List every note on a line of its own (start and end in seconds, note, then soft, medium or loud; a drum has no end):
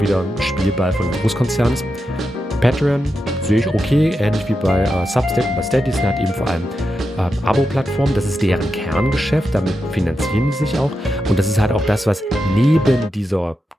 0.00 0.14 G#1 medium
0.00 0.42 G#4 medium
0.05 snare loud
0.05 closed hi-hat medium
0.22 0.37 G#3 medium
0.22 0.38 C4 medium
0.22 0.39 D#4 medium
0.22 0.37 F4 medium
0.37 0.46 C#2 medium
0.37 0.92 G#3 medium
0.37 0.92 C#4 medium
0.37 0.92 F4 medium
0.37 0.92 G#4 medium
0.37 0.60 C5 medium
0.37 kick medium
0.37 closed hi-hat medium
0.48 0.55 C#2 medium
0.58 kick medium
0.58 snare loud
0.58 closed hi-hat medium
0.62 0.94 C#5 medium
0.74 muted fingered electric bass stroke soft
0.91 1.12 A#1 medium
0.91 1.14 C5 medium
0.91 kick medium
0.91 closed hi-hat medium
1.01 1.16 G#3 medium
1.01 1.17 C#4 medium
1.01 1.17 F4 medium
1.01 1.17 G#4 medium
1.01 closed hi-hat medium
1.12 1.36 G#1 loud
1.12 1.44 A#4 medium
1.12 snare medium
1.12 closed hi-hat medium
1.27 1.54 G#3 medium
1.27 1.54 C#4 medium
1.27 1.54 F4 medium
1.27 1.54 G#4 medium
1.44 1.60 B1 medium
1.44 closed hi-hat medium
1.49 1.68 G#4 medium
1.64 1.89 C2 medium
1.64 1.97 A#3 medium
1.64 1.97 C4 medium
1.64 1.97 D#4 medium
1.64 1.97 G4 medium
1.64 kick loud
1.64 snare medium
1.64 closed hi-hat medium
1.70 2.50 A#4 medium
1.97 closed hi-hat medium
2.08 2.27 C2 medium
2.08 2.23 A#3 medium
2.08 2.23 C4 medium
2.08 2.24 D#4 medium
2.08 2.24 A#4 medium
2.19 snare medium
2.19 closed hi-hat medium
2.34 2.48 A#3 medium
2.34 2.51 C4 medium
2.34 2.52 D#4 medium
2.34 2.52 G4 medium
2.50 2.59 A#1 medium
2.50 3.04 A#3 medium
2.50 3.04 C#4 medium
2.50 3.05 F4 medium
2.50 3.05 A#4 medium
2.50 kick medium
2.50 closed hi-hat medium
2.62 2.69 A#1 medium
2.72 kick medium
2.72 snare loud
2.72 closed hi-hat medium
2.89 muted fingered electric bass stroke soft
3.05 3.20 G1 medium
3.05 kick medium
3.05 closed hi-hat medium
3.14 3.30 A#3 medium
3.14 3.30 C#4 medium
3.14 3.30 F4 medium
3.14 3.30 A#4 medium
3.14 closed hi-hat medium
3.25 3.49 F1 medium
3.25 3.57 C#5 medium
3.25 snare medium
3.25 closed hi-hat medium
3.42 3.68 A#3 medium
3.42 3.68 C#4 medium
3.42 3.68 F4 medium
3.42 3.68 C5 medium
3.42 snare soft
3.57 3.73 G1 medium
3.57 closed hi-hat medium
3.62 4.68 D#5 medium
3.78 4.03 G#1 medium
3.78 4.10 G#3 medium
3.78 4.10 C4 medium
3.78 4.10 D#4 medium
3.78 4.10 G#4 medium
3.78 kick loud
3.78 snare medium
3.78 closed hi-hat medium
4.12 closed hi-hat medium
4.22 4.42 G#1 medium
4.22 4.37 G#3 medium
4.22 4.37 C4 medium
4.22 4.37 D#4 medium
4.22 4.38 G#4 medium
4.33 snare loud
4.33 closed hi-hat medium
4.50 4.65 G#3 medium
4.50 4.66 C4 medium
4.50 4.66 D#4 medium
4.50 4.65 G#4 medium
4.65 4.73 C#2 medium
4.65 5.19 G#3 medium
4.65 5.19 C#4 medium
4.65 5.19 F4 medium
4.65 5.19 G#4 medium
4.65 kick medium
4.65 closed hi-hat medium
4.69 4.86 F5 medium
4.76 4.83 C#2 medium
4.85 kick medium
4.85 snare loud
4.85 closed hi-hat medium
4.90 5.22 G5 loud
5.03 muted fingered electric bass stroke soft
5.19 5.39 A#1 medium
5.19 kick medium
5.19 closed hi-hat medium
5.23 5.42 F5 medium
5.30 5.44 G#3 medium
5.30 5.44 C#4 medium
5.30 5.44 F4 medium
5.30 5.44 G#4 medium
5.30 closed hi-hat medium
5.39 5.63 G#1 medium
5.39 snare loud
5.39 closed hi-hat medium
5.44 5.75 F5 medium
5.56 5.81 G#3 medium
5.56 5.82 C#4 medium
5.56 5.82 F4 medium
5.56 5.82 A#4 medium
5.72 5.87 B1 medium
5.72 closed hi-hat medium
5.76 5.95 D#5 medium
5.93 6.17 C2 loud
5.93 6.24 A#3 medium
5.93 6.24 C4 medium
5.93 6.25 D#4 medium
5.93 6.25 G4 medium
5.93 kick medium
5.93 snare medium
5.93 closed hi-hat medium
5.97 6.26 F5 loud
6.26 7.50 A#4 medium
6.26 closed hi-hat medium
6.36 6.43 C2 medium
6.36 6.51 A#3 medium
6.36 6.51 C4 medium
6.36 6.51 D#4 medium
6.36 6.51 G4 medium
6.46 snare medium
6.46 closed hi-hat medium
6.62 6.78 A#3 medium
6.62 6.79 C4 medium
6.62 6.79 D#4 medium
6.62 6.79 G4 medium
6.62 muted fingered electric bass stroke soft
6.78 6.93 A#1 medium
6.78 7.32 A#3 medium
6.78 7.32 C#4 medium
6.78 7.33 F4 medium
6.78 7.33 A#4 medium
6.78 kick medium
6.78 closed hi-hat medium
6.99 kick medium
6.99 snare loud
6.99 closed hi-hat medium
7.16 muted fingered electric bass stroke soft
7.32 7.47 A#1 medium
7.32 kick medium
7.32 closed hi-hat medium
7.42 7.57 A#3 medium
7.42 7.57 C#4 medium
7.42 7.57 F4 medium
7.42 7.57 A#4 medium
7.53 7.77 G1 medium
7.53 7.64 C#5 medium
7.53 snare loud
7.53 closed hi-hat medium
7.69 7.95 A#3 medium
7.69 7.95 C#4 medium
7.69 7.95 F4 medium
7.69 7.95 A#4 medium
7.69 snare soft
7.85 8.00 G1 medium
7.85 8.89 G#4 medium
7.85 closed hi-hat medium
8.05 8.30 G#1 medium
8.05 8.37 G#3 medium
8.05 8.37 C4 medium
8.05 8.37 D#4 medium
8.05 8.37 G#4 medium
8.05 kick loud
8.05 snare medium
8.05 closed hi-hat medium
8.39 closed hi-hat medium
8.48 8.68 G#1 medium
8.48 8.63 G#3 medium
8.48 8.63 C4 medium
8.48 8.63 D#4 medium
8.48 8.63 G#4 medium
8.61 snare loud
8.61 closed hi-hat medium
8.75 8.90 G#3 medium
8.75 8.91 C4 medium
8.75 8.92 D#4 medium
8.75 8.90 G#4 medium
8.91 9.00 C#2 medium
8.91 9.45 G#3 medium
8.91 9.45 C#4 medium
8.91 9.45 F4 medium
8.91 9.45 G#4 medium
8.91 9.13 C5 medium
8.91 kick medium
8.91 closed hi-hat medium
9.03 9.34 C#2 medium
9.12 10.16 A#4 medium
9.12 kick medium
9.12 snare loud
9.12 closed hi-hat medium
9.45 9.60 A#1 medium
9.45 kick medium
9.45 closed hi-hat medium
9.55 9.70 G#3 medium
9.55 9.70 C#4 medium
9.55 9.70 F4 medium
9.55 9.70 G#4 medium
9.55 closed hi-hat medium
9.66 9.90 G#1 medium
9.66 snare loud
9.66 closed hi-hat medium
9.82 10.08 G#3 medium
9.82 10.08 C#4 medium
9.82 10.08 F4 medium
9.82 10.08 G#4 medium
9.99 10.13 B1 medium
9.99 closed hi-hat soft
10.18 10.43 C2 loud
10.18 10.49 A#3 medium
10.18 10.50 C4 medium
10.18 10.50 D#4 medium
10.18 10.50 G4 medium
10.18 kick loud
10.18 snare loud
10.18 closed hi-hat medium
10.22 10.70 C5 medium
10.52 closed hi-hat medium
10.61 10.81 C2 medium
10.61 10.76 A#3 medium
10.61 10.76 C4 medium
10.61 10.77 D#4 medium
10.61 10.76 A#4 medium
10.73 snare loud
10.73 closed hi-hat medium
10.88 11.02 A#3 medium
10.88 11.03 C4 medium
10.88 11.05 D#4 medium
10.88 11.03 F4 medium
11.04 11.12 A#1 medium
11.04 11.58 A#3 medium
11.04 11.10 C4 medium
11.04 11.58 F4 medium
11.04 11.58 A#4 medium
11.04 12.08 C#5 medium
11.04 kick medium
11.04 closed hi-hat medium
11.11 11.61 C#4 medium
11.15 11.23 A#1 medium
11.25 kick medium
11.25 snare loud
11.25 closed hi-hat medium
11.43 muted fingered electric bass stroke soft
11.58 11.73 G1 medium
11.58 kick medium
11.58 closed hi-hat medium
11.68 11.78 A#3 medium
11.68 11.78 C#4 medium
11.68 11.79 F4 medium
11.68 11.79 G#4 medium
11.78 kick loud
11.78 crash medium
11.84 12.25 A#4 medium
12.25 12.36 G#4 medium
12.31 12.55 G#1 loud
12.31 12.63 G#3 medium
12.31 12.63 C4 medium
12.31 12.63 D#4 medium
12.31 12.63 G#4 medium
12.31 12.63 C5 medium
12.31 kick loud
12.31 snare loud
12.31 crash loud
12.35 12.83 C5 loud
12.64 ride medium
12.74 12.94 G#1 loud
12.74 12.89 G#3 medium
12.74 12.89 C4 medium
12.74 12.89 D#4 medium
12.74 12.89 G#4 medium
12.74 12.90 C5 medium
12.74 ride soft
12.85 13.10 D#5 loud
12.85 snare loud
12.85 ride medium
13.01 13.10 G#3 medium
13.01 13.10 C4 medium
13.01 13.10 D#4 medium
13.01 13.10 G#4 medium
13.01 13.10 C5 medium
13.01 ride soft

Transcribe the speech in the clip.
wieder ein Spielball von einem Großkonzern ist. Patreon sehe ich okay, ähnlich wie bei äh, Substack und bei Steady sind halt eben vor allem ähm, Abo-Plattformen. Das ist deren Kerngeschäft, damit finanzieren die sich auch. Und das ist halt auch das, was neben dieser